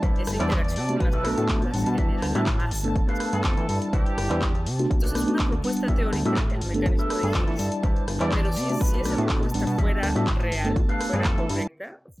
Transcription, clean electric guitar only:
X:1
M:4/4
L:1/16
Q:1/4=123
K:Em
V:1 name="Clean electric guitar"
[EBcd]2 z [EBcd] z4 z [FABe]3 z4 | [FGde]2 z [FGde] z4 z [GAB=f]3 z4 | [EBcd]2 z [EBcd] z4 z [FABd]3 z4 | [FGde]2 z [FGde] z4 z [GABe]3 z4 |
[EBcd]2 z [EBce] z4 z [FABd]3 z4 | [FGde]2 z [FGde] z4 z [GAB=f]3 z4 |]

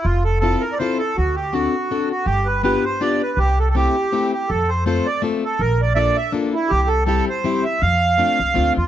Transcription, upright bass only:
X:1
M:3/4
L:1/8
Q:"Swing" 1/4=162
K:F
V:1 name="Upright bass" clef=bass
F,,,4 z2 | D,,4 z2 | G,,,4 z2 | C,,4 z2 |
F,,4 z2 | B,,,4 z2 | C,,4 z2 | F,,3 C,, D,, E,, |]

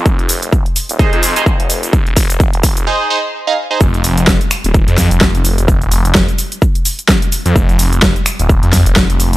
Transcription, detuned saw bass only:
X:1
M:4/4
L:1/16
Q:"Swing 16ths" 1/4=128
K:Fm
V:1 name="Detuned saw bass" clef=bass
F,,,2 F,,,3 z2 E,,,2 F,,2 F,,,2 F,,,3- | F,,, E,,, F,,,3 F,,,3 z8 | F,,,2 F,,,3 z2 E,,,2 F,,2 F,,,2 F,,,3- | F,,, E,,, F,,,3 z8 z2 F,, |
F,,,2 F,,,3 z2 E,,,2 F,,2 F,,,2 F,,,3 |]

